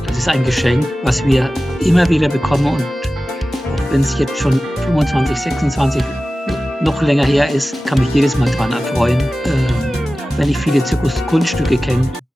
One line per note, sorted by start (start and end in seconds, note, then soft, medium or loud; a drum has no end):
0.00 0.11 A3 medium
0.00 0.07 C4 medium
0.00 0.11 E4 medium
0.00 0.11 G4 medium
0.00 0.11 F5 medium
0.00 0.10 G5 medium
0.06 0.26 G1 loud
0.06 0.26 A#3 medium
0.06 0.31 A#3 medium
0.06 0.26 C4 medium
0.06 0.31 C4 medium
0.06 0.26 F4 medium
0.06 0.32 F4 medium
0.06 0.26 A4 medium
0.06 0.32 A4 medium
0.06 kick loud
0.06 crash medium
0.32 0.38 A3 medium
0.32 0.69 C4 medium
0.32 0.69 F4 medium
0.32 0.69 A4 medium
0.32 0.45 C5 medium
0.32 muted clean electric guitar stroke soft
0.32 closed hi-hat medium
0.37 0.71 A#3 medium
0.45 0.54 G1 loud
0.45 0.56 A#3 soft
0.45 0.56 C4 soft
0.45 0.57 F4 medium
0.45 0.57 A4 soft
0.45 0.83 A#4 medium
0.45 snare soft
0.56 0.75 F1 medium
0.56 muted clean electric guitar stroke soft
0.56 snare loud
0.56 closed hi-hat medium
0.69 0.81 A#3 medium
0.69 0.81 C4 medium
0.69 0.82 F4 medium
0.69 0.82 A4 medium
0.80 1.18 A#3 medium
0.80 0.99 A#3 medium
0.80 1.18 C4 medium
0.80 0.94 C4 medium
0.80 1.18 F4 medium
0.80 0.94 F4 medium
0.80 1.32 A4 medium
0.80 1.18 A4 medium
0.80 0.93 A4 medium
0.80 snare soft
0.80 closed hi-hat medium
0.94 muted clean electric guitar stroke soft
1.07 1.24 A1 medium
1.07 muted clean electric guitar stroke soft
1.07 kick medium
1.07 closed hi-hat medium
1.18 1.30 A#3 medium
1.18 1.30 C4 medium
1.18 1.31 F4 medium
1.18 1.32 A4 medium
1.30 1.58 A#3 medium
1.30 1.48 A#3 medium
1.30 1.58 C4 medium
1.30 1.43 C4 medium
1.30 1.59 F4 medium
1.30 1.43 F4 medium
1.30 1.78 G4 medium
1.30 1.59 A4 medium
1.30 1.42 A4 medium
1.30 kick medium
1.30 closed hi-hat medium
1.43 muted clean electric guitar stroke soft
1.55 1.73 F1 medium
1.55 muted clean electric guitar stroke soft
1.55 snare loud
1.55 closed hi-hat medium
1.68 1.95 A#3 medium
1.68 1.95 C4 medium
1.68 1.96 F4 medium
1.68 1.96 A4 medium
1.68 muted clean electric guitar stroke soft
1.68 snare soft
1.79 1.98 G#1 medium
1.79 2.30 A4 medium
1.79 open hi-hat medium
1.92 muted clean electric guitar stroke soft
2.04 2.23 G1 medium
2.04 2.28 A#3 medium
2.04 2.23 A#3 medium
2.04 2.23 C4 medium
2.04 2.28 C4 medium
2.04 2.24 F4 medium
2.04 2.28 F4 medium
2.04 2.24 A4 medium
2.04 2.29 A4 medium
2.04 kick loud
2.04 closed hi-hat medium
2.29 2.66 A#3 medium
2.29 2.66 C4 medium
2.29 2.66 F4 medium
2.29 2.67 A4 medium
2.29 3.78 C5 medium
2.29 muted clean electric guitar stroke medium
2.29 closed hi-hat medium
2.42 2.51 G1 medium
2.42 2.53 A#3 medium
2.42 2.53 C4 medium
2.42 2.54 F4 medium
2.42 2.54 A4 medium
2.54 2.72 A1 medium
2.54 muted clean electric guitar stroke soft
2.54 snare loud
2.54 closed hi-hat medium
2.66 2.77 A#3 medium
2.66 2.78 C4 medium
2.66 2.79 F4 medium
2.66 2.79 A4 medium
2.78 3.15 A#3 medium
2.78 2.96 A#3 medium
2.78 3.15 C4 medium
2.78 2.92 C4 medium
2.78 3.15 F4 medium
2.78 2.91 F4 medium
2.78 2.90 A4 medium
2.78 3.16 C5 medium
2.78 closed hi-hat medium
2.92 muted clean electric guitar stroke soft
3.04 3.22 G1 medium
3.04 muted clean electric guitar stroke soft
3.04 kick medium
3.04 closed hi-hat medium
3.16 3.27 A#3 medium
3.16 3.28 C4 medium
3.16 3.29 F4 medium
3.16 3.29 A4 medium
3.27 3.55 A#3 medium
3.27 3.46 A#3 medium
3.27 3.56 C4 medium
3.27 3.41 C4 medium
3.27 3.56 F4 medium
3.27 3.41 F4 medium
3.27 3.56 A4 loud
3.27 3.40 A4 medium
3.27 closed hi-hat medium
3.41 muted clean electric guitar stroke soft
3.41 kick medium
3.53 snare loud
3.53 closed hi-hat medium
3.64 3.74 F1 medium
3.64 3.76 A#3 medium
3.64 3.78 C4 medium
3.64 3.76 F4 medium
3.64 3.78 A4 medium
3.64 muted clean electric guitar stroke soft
3.77 3.87 C2 loud
3.77 3.97 F3 medium
3.77 4.17 A#3 medium
3.77 3.90 A#3 medium
3.77 4.17 D4 medium
3.77 3.90 D4 loud
3.77 4.17 F4 medium
3.77 4.18 G4 medium
3.77 3.89 G4 loud
3.77 kick medium
3.77 open hi-hat medium
3.90 3.99 C#2 medium
3.90 muted clean electric guitar stroke soft
4.02 4.20 C2 loud
4.02 4.25 F3 medium
4.02 4.26 A#3 loud
4.02 4.26 D4 medium
4.02 4.26 G4 medium
4.02 closed hi-hat medium
4.27 4.63 A#3 medium
4.27 4.63 D4 medium
4.27 4.64 F4 medium
4.27 4.64 G4 medium
4.27 4.42 C5 medium
4.27 muted clean electric guitar stroke soft
4.27 closed hi-hat medium
4.39 4.48 C2 medium
4.39 4.51 F3 medium
4.39 4.51 A#3 medium
4.39 4.51 D4 medium
4.39 4.52 G4 medium
4.39 4.78 A#4 loud
4.39 snare soft
4.52 muted clean electric guitar stroke soft
4.52 snare loud
4.52 closed hi-hat medium
4.63 4.74 F3 medium
4.63 4.75 A#3 medium
4.63 4.75 D4 medium
4.63 4.76 G4 medium
4.75 4.94 A#1 medium
4.75 4.93 F3 medium
4.75 4.88 A#3 medium
4.75 5.12 A#3 medium
4.75 5.13 D4 medium
4.75 4.88 D4 medium
4.75 5.13 F4 medium
4.75 4.87 G4 medium
4.75 5.13 G4 medium
4.75 5.03 D5 loud
4.75 snare soft
4.75 closed hi-hat medium
4.88 muted clean electric guitar stroke soft
5.01 5.19 D2 medium
5.01 5.28 G5 loud
5.01 muted clean electric guitar stroke soft
5.01 kick medium
5.01 closed hi-hat medium
5.12 5.24 F3 medium
5.12 5.24 A#3 medium
5.12 5.25 D4 medium
5.12 5.26 G4 medium
5.24 5.43 F3 medium
5.24 5.48 A#3 medium
5.24 5.38 A#3 medium
5.24 5.50 D4 medium
5.24 5.37 D4 medium
5.24 5.50 F4 medium
5.24 5.36 G4 medium
5.24 5.51 A#4 medium
5.24 5.69 F#5 loud
5.24 kick medium
5.24 closed hi-hat medium
5.37 muted clean electric guitar stroke soft
5.37 snare soft
5.50 5.68 C#2 medium
5.50 5.60 A#3 medium
5.50 5.60 D#4 medium
5.50 5.60 E4 medium
5.50 5.60 G4 medium
5.50 muted clean electric guitar stroke soft
5.50 snare loud
5.50 closed hi-hat medium
5.62 5.89 A#3 medium
5.62 5.90 D#4 medium
5.62 5.90 E4 medium
5.62 5.90 G4 medium
5.62 muted clean electric guitar stroke soft
5.69 5.78 F#5 medium
5.75 5.92 C#2 medium
5.75 7.48 E5 loud
5.75 open hi-hat medium
5.87 muted clean electric guitar stroke soft
5.98 6.17 C2 loud
5.98 6.16 G3 medium
5.98 6.15 A#3 loud
5.98 6.16 A#3 loud
5.98 6.16 E4 medium
5.98 6.17 E4 loud
5.98 6.17 G4 medium
5.98 kick loud
5.98 snare loud
5.98 crash medium
6.47 6.66 C2 medium
6.47 6.66 G3 loud
6.47 6.65 A#3 medium
6.47 6.66 A#3 loud
6.47 6.65 E4 medium
6.47 6.66 E4 loud
6.47 6.65 G4 loud
6.47 6.66 G4 medium
6.47 kick medium
6.47 snare medium
6.85 7.03 C2 loud
6.85 7.02 G3 loud
6.85 7.02 A#3 medium
6.85 7.03 A#3 medium
6.85 7.02 E4 loud
6.85 7.03 E4 loud
6.85 7.03 G4 medium
6.85 kick loud
6.85 snare loud
7.22 7.40 C2 loud
7.22 7.39 G3 loud
7.22 7.40 A#3 medium
7.22 7.40 A#3 loud
7.22 7.40 E4 loud
7.22 7.40 G4 loud
7.22 kick loud
7.22 snare loud
7.22 crash medium
7.48 snare medium
7.73 snare medium
7.85 snare medium
7.96 8.14 C2 loud
7.96 8.16 E3 medium
7.96 8.50 A#3 medium
7.96 8.09 A#3 loud
7.96 8.51 D4 medium
7.96 8.08 D4 medium
7.96 8.51 E4 medium
7.96 8.51 G4 loud
7.96 8.08 G4 medium
7.96 kick loud
7.96 crash medium
8.09 muted clean electric guitar stroke medium
8.09 closed hi-hat soft
8.21 8.34 E3 medium
8.21 8.34 A#3 medium
8.21 8.33 D4 medium
8.21 8.33 A4 medium
8.21 closed hi-hat medium
8.33 8.42 C2 medium
8.33 8.45 E3 medium
8.33 8.45 A#3 medium
8.33 8.46 D4 medium
8.33 8.46 G4 medium
8.33 snare soft
8.33 closed hi-hat medium
8.46 8.63 A#1 medium
8.46 8.73 C5 loud
8.46 muted clean electric guitar stroke soft
8.46 snare loud
8.58 8.69 E3 medium
8.58 8.69 A#3 medium
8.58 8.70 D4 medium
8.58 8.71 G4 medium
8.58 closed hi-hat medium
8.70 8.87 E3 medium
8.70 8.79 A#3 medium
8.70 8.82 A#3 medium
8.70 8.79 D4 medium
8.70 8.82 D4 medium
8.70 8.80 E4 medium
8.70 8.80 G4 medium
8.70 8.82 A4 medium
8.70 8.85 A#4 medium
8.70 open hi-hat medium
8.82 9.10 A#3 medium
8.82 9.10 D4 medium
8.82 9.10 E4 medium
8.82 9.10 A4 medium
8.82 9.34 D5 loud
8.82 muted clean electric guitar stroke soft
8.82 closed hi-hat soft
8.95 9.12 E2 loud
8.95 muted clean electric guitar stroke soft
8.95 closed hi-hat medium
9.06 muted clean electric guitar stroke medium
9.06 closed hi-hat medium
9.19 9.46 A#3 medium
9.19 9.46 D4 medium
9.19 9.46 E4 medium
9.19 9.47 G4 medium
9.19 kick medium
9.19 closed hi-hat medium
9.31 9.81 C5 loud
9.31 muted clean electric guitar stroke soft
9.31 closed hi-hat soft
9.44 9.62 C2 medium
9.44 muted clean electric guitar stroke medium
9.44 snare loud
9.55 9.66 A#3 medium
9.55 9.68 D4 medium
9.55 9.69 E4 medium
9.55 9.69 G4 medium
9.55 muted clean electric guitar stroke soft
9.55 snare soft
9.55 closed hi-hat soft
9.68 9.86 D2 medium
9.68 9.88 F#3 medium
9.68 10.47 A#3 medium
9.68 9.81 A#3 medium
9.68 10.47 C4 medium
9.68 9.80 C4 medium
9.68 10.47 F4 medium
9.68 9.80 F4 medium
9.68 10.48 F#4 medium
9.68 kick loud
9.68 open hi-hat medium
9.81 10.28 A#4 medium
9.81 muted clean electric guitar stroke soft
9.81 closed hi-hat medium
9.93 10.11 D2 loud
9.93 10.13 F#3 medium
9.93 10.06 A#3 medium
9.93 10.05 C4 medium
9.93 10.04 F4 loud
9.93 closed hi-hat medium
10.06 muted clean electric guitar stroke soft
10.06 closed hi-hat soft
10.17 10.30 F#3 medium
10.17 10.30 A#3 medium
10.17 10.29 C4 medium
10.17 10.29 F#4 medium
10.17 closed hi-hat medium
10.30 10.39 D2 medium
10.30 10.41 F#3 soft
10.30 10.42 A#3 soft
10.30 10.42 C4 medium
10.30 10.43 F4 medium
10.30 snare soft
10.30 closed hi-hat medium
10.42 10.59 C2 medium
10.42 muted clean electric guitar stroke soft
10.42 snare loud
10.55 10.65 F#3 medium
10.55 10.66 A#3 medium
10.55 10.67 C4 medium
10.55 10.68 F4 medium
10.55 closed hi-hat medium
10.66 10.84 F#3 medium
10.66 10.75 A#3 medium
10.66 10.79 A#3 medium
10.66 10.76 C4 medium
10.66 10.79 C4 medium
10.66 10.76 F4 medium
10.66 10.76 F#4 medium
10.66 10.79 F#4 medium
10.66 snare soft
10.66 open hi-hat medium
10.79 11.06 A#3 medium
10.79 11.06 C4 medium
10.79 11.06 F4 medium
10.79 11.06 F#4 loud
10.79 muted clean electric guitar stroke medium
10.79 closed hi-hat medium
10.91 11.09 A#1 medium
10.91 muted clean electric guitar stroke soft
10.91 kick medium
10.91 closed hi-hat medium
11.04 muted clean electric guitar stroke soft
11.04 closed hi-hat medium
11.15 11.43 A#3 medium
11.15 11.43 C4 medium
11.15 11.43 F4 medium
11.15 11.43 F#4 loud
11.15 kick medium
11.15 closed hi-hat medium
11.28 muted clean electric guitar stroke soft
11.28 snare soft
11.28 closed hi-hat soft
11.40 muted clean electric guitar stroke soft
11.40 snare loud
11.51 11.61 G#1 medium
11.51 11.64 A#3 medium
11.51 11.65 C4 medium
11.51 11.63 F4 medium
11.51 11.65 F#4 medium
11.51 muted clean electric guitar stroke soft
11.51 snare soft
11.51 closed hi-hat soft
11.64 11.74 G1 medium
11.64 11.84 F3 medium
11.64 12.19 B3 medium
11.64 11.76 B3 medium
11.64 12.19 D4 medium
11.64 11.76 D4 medium
11.64 12.19 F4 medium
11.64 11.75 G4 medium
11.64 12.19 A4 medium
11.64 kick loud
11.64 open hi-hat medium
11.76 11.86 G#1 loud
11.76 muted clean electric guitar stroke soft
11.76 closed hi-hat soft
11.89 12.07 G1 loud
11.89 12.09 F3 loud
11.89 12.02 B3 medium
11.89 12.01 D4 loud
11.89 12.00 G4 medium
11.89 closed hi-hat medium
12.01 muted clean electric guitar stroke soft
12.01 closed hi-hat soft
12.13 12.19 F3 medium
12.13 12.19 B3 medium
12.13 12.19 D4 medium
12.13 12.19 A4 medium
12.13 closed hi-hat medium